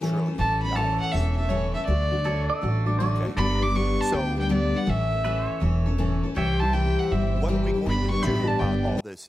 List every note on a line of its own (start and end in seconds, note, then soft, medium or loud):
0.00 0.25 A2 loud
0.00 0.26 E3 loud
0.00 0.26 A3 medium
0.00 0.25 C#4 loud
0.00 0.24 A4 loud
0.26 0.37 A3 soft
0.26 0.38 C#4 medium
0.26 0.38 A4 medium
0.38 0.97 A1 loud
0.38 0.63 A2 medium
0.38 0.63 E3 medium
0.38 0.63 A3 medium
0.38 0.63 C#4 medium
0.38 0.62 A4 medium
0.38 0.62 A5 loud
0.62 0.76 A3 soft
0.62 0.76 C#4 soft
0.62 0.76 A4 medium
0.62 0.77 B5 loud
0.75 1.14 A2 medium
0.75 1.12 E3 medium
0.75 1.13 A3 medium
0.75 1.13 C#4 medium
0.75 1.87 A4 medium
0.75 1.15 A4 medium
0.75 1.88 C#5 medium
0.75 1.00 A5 loud
1.00 1.13 F#5 loud
1.12 1.72 E1 medium
1.12 1.38 E3 medium
1.12 1.38 A3 medium
1.12 1.37 C#4 medium
1.12 1.36 A4 medium
1.12 1.36 E5 loud
1.36 1.49 A3 soft
1.36 1.49 C#4 soft
1.36 1.49 A4 medium
1.36 1.50 E5 loud
1.49 1.75 A2 medium
1.49 1.75 E3 medium
1.49 1.75 A3 loud
1.49 1.74 C#4 medium
1.49 1.73 A4 medium
1.49 1.73 C#5 loud
1.74 1.86 A3 soft
1.74 1.88 C#4 medium
1.74 1.88 A4 medium
1.74 1.85 E5 medium
1.86 2.46 D2 medium
1.86 2.12 D3 medium
1.86 2.12 A3 medium
1.86 2.11 D4 medium
1.86 2.10 F#4 medium
1.86 2.58 D5 loud
2.12 2.23 A3 soft
2.12 2.24 D4 medium
2.12 2.24 F#4 medium
2.24 2.60 D3 medium
2.24 2.61 A3 medium
2.24 2.62 D4 medium
2.24 2.62 F#4 medium
2.24 3.36 A4 medium
2.24 2.47 C#5 medium
2.47 3.36 D5 medium
2.47 2.86 E5 loud
2.61 3.22 A1 medium
2.61 2.87 D3 medium
2.61 2.86 A3 medium
2.61 2.86 D4 medium
2.61 2.85 F#4 medium
2.86 2.99 A3 medium
2.86 2.99 D4 medium
2.86 3.00 F#4 medium
2.86 2.98 D5 medium
2.99 3.25 D3 medium
2.99 3.25 A3 loud
2.99 3.25 D4 loud
2.99 3.24 F#4 loud
2.99 3.23 D5 loud
3.25 3.38 A3 medium
3.25 3.38 D4 medium
3.25 3.38 F#4 medium
3.37 3.96 G1 medium
3.37 3.62 G2 medium
3.37 3.63 D3 medium
3.37 3.62 G3 medium
3.37 3.61 B3 medium
3.37 3.61 D4 medium
3.37 3.60 G4 medium
3.37 3.62 A4 medium
3.37 4.86 D5 medium
3.37 3.64 B5 loud
3.61 3.74 G3 soft
3.61 3.75 B3 soft
3.61 3.75 D4 medium
3.61 3.75 G4 medium
3.61 4.85 B4 medium
3.61 3.78 D6 loud
3.75 4.13 G2 medium
3.75 4.12 D3 medium
3.75 4.11 G3 medium
3.75 4.12 B3 medium
3.75 4.12 D4 medium
3.75 4.13 G4 medium
3.75 4.02 C#6 loud
4.01 4.16 A5 loud
4.12 4.71 D2 medium
4.12 4.36 G3 medium
4.12 4.36 B3 medium
4.12 4.35 D4 medium
4.12 4.35 G4 medium
4.12 4.38 G5 loud
4.36 4.48 G3 soft
4.36 4.49 B3 medium
4.36 4.49 D4 medium
4.36 4.49 G4 medium
4.36 4.50 G5 medium
4.49 4.74 G2 medium
4.49 4.74 D3 medium
4.49 4.74 G3 medium
4.49 4.73 B3 loud
4.49 4.73 D4 medium
4.49 4.72 G4 loud
4.49 4.78 D5 medium
4.73 4.86 G3 soft
4.73 4.86 B3 soft
4.73 4.87 D4 medium
4.73 4.86 G4 medium
4.73 4.91 F#5 loud
4.86 5.46 A1 medium
4.86 5.11 A2 medium
4.86 5.11 E3 medium
4.86 5.12 A3 medium
4.86 5.11 C#4 medium
4.86 5.10 A4 medium
4.86 5.63 E5 loud
5.11 5.24 A3 medium
5.11 5.24 C#4 soft
5.11 5.24 A4 medium
5.24 5.62 A2 medium
5.24 5.60 E3 medium
5.24 5.60 A3 medium
5.24 5.60 C#4 medium
5.24 5.61 A4 medium
5.24 5.50 B4 medium
5.24 6.36 E5 medium
5.50 6.36 C#5 medium
5.60 6.20 E1 medium
5.60 5.86 E3 medium
5.60 5.86 A3 medium
5.60 5.86 C#4 medium
5.60 5.84 A4 medium
5.86 5.97 A3 soft
5.86 5.98 C#4 medium
5.86 5.98 A4 medium
5.98 6.23 A2 medium
5.98 6.23 E3 medium
5.98 6.23 A3 loud
5.98 6.23 C#4 loud
5.98 6.22 A4 loud
6.23 6.36 A3 soft
6.23 6.36 C#4 medium
6.23 6.36 A4 medium
6.35 6.95 C2 medium
6.35 6.60 C3 medium
6.35 6.61 E3 medium
6.35 6.61 G3 medium
6.35 7.84 C4 medium
6.35 6.61 E4 medium
6.35 6.60 G4 medium
6.35 7.84 C5 medium
6.35 6.57 C#5 medium
6.35 7.84 E5 medium
6.35 7.85 E5 medium
6.35 6.61 G5 loud
6.35 7.84 G5 medium
6.57 7.85 C5 medium
6.57 6.75 A5 loud
6.61 6.73 G3 medium
6.61 6.73 E4 medium
6.61 6.73 G4 medium
6.73 7.11 C3 medium
6.73 7.09 E3 medium
6.73 7.11 G3 medium
6.73 7.11 E4 medium
6.73 7.13 G4 medium
6.73 7.00 G5 loud
6.99 7.13 F#5 medium
7.11 7.70 G1 medium
7.11 7.35 E3 medium
7.11 7.36 G3 medium
7.11 7.35 E4 medium
7.11 7.34 G4 medium
7.11 7.36 E5 medium
7.35 7.48 G3 soft
7.35 7.48 E4 soft
7.35 7.48 G4 medium
7.48 7.73 C3 medium
7.48 7.73 E3 medium
7.48 7.73 G3 loud
7.48 7.74 E4 loud
7.48 7.73 G4 loud
7.74 7.85 G3 medium
7.74 7.87 E4 medium
7.74 7.86 G4 medium
7.85 8.15 G1 medium
7.85 8.10 G2 medium
7.85 8.10 D3 medium
7.85 9.01 G3 medium
7.85 8.10 G3 medium
7.85 8.10 B3 medium
7.85 8.10 D4 medium
7.85 9.01 G4 medium
7.85 8.09 G4 medium
7.85 9.01 B4 medium
7.85 9.01 D5 medium
7.85 8.10 B5 loud
8.10 8.22 G3 soft
8.10 8.22 B3 medium
8.10 8.23 D4 medium
8.10 8.23 G4 medium
8.10 8.25 C#6 loud
8.23 8.56 A1 medium
8.23 8.61 G2 medium
8.23 8.61 D3 medium
8.23 8.59 G3 medium
8.23 8.61 B3 medium
8.23 8.61 D4 medium
8.23 8.61 G4 medium
8.23 8.43 C5 medium
8.23 8.49 E5 medium
8.23 8.49 B5 loud
8.43 9.01 B4 medium
8.48 9.01 D5 medium
8.48 8.61 A5 medium
8.59 8.92 G1 medium
8.59 8.85 G3 medium
8.59 8.85 B3 medium
8.59 8.85 D4 medium
8.59 8.84 G4 medium
8.59 8.85 G5 medium
8.85 8.97 G3 medium
8.85 8.97 B3 medium
8.85 8.98 D4 medium
8.85 8.98 G4 medium
8.97 9.01 G2 loud